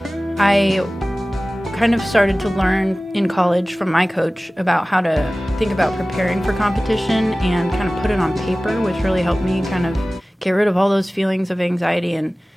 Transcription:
<<
  \new Staff \with { instrumentName = "Violin section" } { \time 4/4 \key c \lydian \tempo 4 = 94 r1 | r1 | <a' a''>1~ | <a' a''>2.~ <a' a''>8 <b' b''>8 | }
  \new Staff \with { instrumentName = "Steel-string acoustic guitar" } { \time 4/4 \key c \lydian <e b e' g' b'>8 <e b e' g' b'>8. <e' g' b'>8. <b e' g' b'>8 <e b e' g' b'>8. <e' g' b'>8. | r1 | <c' e' g' b'>16 <e' g' b'>4~ <e' g' b'>16 <c' e' g' b'>4 <c' e' g' b'>8 <c' e' g' b'>8 <c' e' g' b'>8 | <c' e' g' b'>16 <e' g' b'>4~ <e' g' b'>16 <c' e' g' b'>4 <c' e' g' b'>8 <c' e' g' b'>8 <b d' g' b'>8 | }
  \new Staff \with { instrumentName = "Clean electric guitar" } { \time 4/4 \key c \lydian e'4 r8 g'4 a'8 \tuplet 3/2 { g'4 fis'8 } | e'2.~ e'8 r8 | r4 fis'4 g'4 g'4 | fis'4. e'4. r4 | }
  \new Staff \with { instrumentName = "Grand piano" } { \time 4/4 \key c \lydian <g b e' b'>8 <g b e' b'>8 <g b e' a'>8 <g b e' b'>8 <g b e' b'>8 <g b e' a'>8 <g b e' b'>8 <g b e' fis'>8 | r1 | <g c' e' b'>8 <g c' e' b'>8 <g c' e' b'>8 <g c' e' b'>8 <g c' e' b'>8 <g c' e' b'>8 <g c' e' g'>8 <g c' e' b'>8 | <g c' e' a'>8 <g c' e' g'>8 <g c' e' b'>8 <g c' e' b'>8 <g c' e' b'>8 <g c' e' fis'>8 <g c' e' b'>8 <g b d' b'>8 | }
  \new Staff \with { instrumentName = "Grand piano" } { \clef bass \time 4/4 \key c \lydian e4 r2. | r1 | c4. r2 r8 | c4. r2 b,8 | }
  \new Staff \with { instrumentName = "Picked electric bass" } { \clef bass \time 4/4 \key c \lydian e,8. e,8. b,,4 g,,4 d,8 | r1 | c,4. b,,4 c,4 r8 | c,4. d,4 c,4 b,,8 | }
  \new DrumStaff \with { instrumentName = "Drums" } \drummode { \time 4/4 hh8 hh16 hh16 <hh sn>16 hh16 <hh bd>16 hh16 <hh bd>16 hh16 hh16 hh16 <hh sn>8 <hh bd>16 hh16 | <cymc bd>4 r4 r4 r4 | <cymc bd>16 hh16 <hh bd>16 hh16 <hh sn>16 hh16 hh16 hh16 <hh bd>16 <hh sn>16 <hh bd>16 hh16 <hh sn>16 hh16 <hh bd>16 hh16 | <hh bd>16 hh16 <hh bd>16 hh16 <hh sn>16 hh16 hh16 hh16 <hh bd>16 sn16 <hh bd>16 hh16 <hh sn>16 hh16 <hh bd>16 hh16 | }
>>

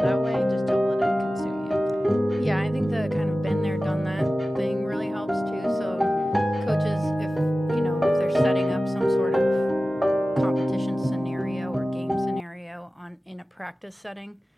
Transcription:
<<
  \new Staff \with { instrumentName = "Felt piano" } { \time 6/8 \key c \minor \tempo 4. = 58 << { ees''8 c''8 ees''8 f''4 ees''8 | aes'4. ces''8 bes'8 d''8 | ees''8 c''8 r8 f''8 ees''8 g''8 | aes''8 ees''8 r8 ces''8 bes'8 d''8 |
ees''4 bes'8 c''4 d''8 | c''2~ c''8 r8 | } \\ { bes'4. r4. | ces'4. r4. | bes'4. r4. | ces''4. r4. |
bes'4. r4. | ees'2~ ees'8 r8 | } >> }
  \new Staff \with { instrumentName = "Felt piano" } { \clef bass \time 6/8 \key c \minor c8 g8 g'8 g8 ees'8 g'8 | aes,8 ees8 aes,8 ees8 aes,8 ees8 | c8 g8 ees'8 g8 bes8 g'8 | aes,8 ees8 ees'8 ees8 ces'8 aes'8 |
c8 g8 g'8 g8 ees'8 g'8 | c8 g8 c8 g8 <c ees''>8 <g g''>8 | }
>>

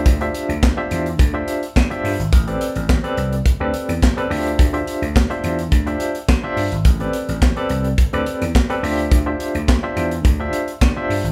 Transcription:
<<
  \new Staff \with { instrumentName = "Tine electric piano" } { \time 4/4 \key d \dorian \tempo 4 = 106 r16 <d' f' g' c'' e''>8 r8 <d' f' g' c'' e''>8 r8 <d' f' g' c'' e''>8 r8 <d' f' g' c'' e''>8 r16 | r16 <c' g' a' b' d''>8 r8 <c' g' a' b' d''>8 r8 <c' g' a' b' d''>8 r8 <c' g' a' b' d''>16 <d' f' g' c'' e''>8 | r16 <d' f' g' c'' e''>8 r8 <d' f' g' c'' e''>8 r8 <d' f' g' c'' e''>8 r8 <d' f' g' c'' e''>8 r16 | r16 <c' g' a' b' d''>8 r8 <c' g' a' b' d''>8 r8 <c' g' a' b' d''>8 r8 <c' g' a' b' d''>16 <d' f' g' c'' e''>8 |
r16 <d' f' g' c'' e''>8 r8 <d' f' g' c'' e''>8 r8 <d' f' g' c'' e''>8 r8 <d' f' g' c'' e''>8 r16 | }
  \new Staff \with { instrumentName = "Slap bass" } { \clef bass \time 4/4 \key d \dorian d,8 r16 d,8 r16 e,8 d,8 r8 d16 r16 g,16 gis,,16 | a,,8 r16 a,,8 r16 c,8 r16 d,16 r16 e,16 r8 d,8 | d,8 r16 d,8 r16 e,8 d,8 r8 d16 r16 g,16 gis,,16 | a,,8 r16 a,,8 r16 c,8 r16 d,16 r16 e,16 r8 d,8 |
d,8 r16 d,8 r16 e,8 d,8 r8 d16 r16 g,16 gis,,16 | }
  \new DrumStaff \with { instrumentName = "Drums" } \drummode { \time 4/4 <hh bd>16 hh16 hh16 hh16 <hc bd sn>8 hh16 hh16 <hh bd>8 hh16 hh16 <hc bd sn>16 hh16 hho16 hh16 | <hh bd>16 hh16 hh16 hh16 <hc bd sn>16 hh16 hh16 hh16 <hh bd>8 hh16 hh16 <hc bd sn>16 hh16 hho16 hh16 | <hh bd>16 hh16 hh16 hh16 <hc bd sn>16 hh16 hh16 hh16 <hh bd>16 hh16 hh16 hh16 <hc bd sn>8 hho16 hh16 | <hh bd>16 hh16 hh16 hh16 <hc bd sn>16 hh16 hh16 hh16 <hh bd>16 hh16 hh16 hh16 <hc bd sn>16 hh16 hho16 hh16 |
<hh bd>8 hh16 hh16 <hc bd sn>8 hh16 hh16 <hh bd>8 hh16 hh16 <hc bd sn>8 hho16 hh16 | }
>>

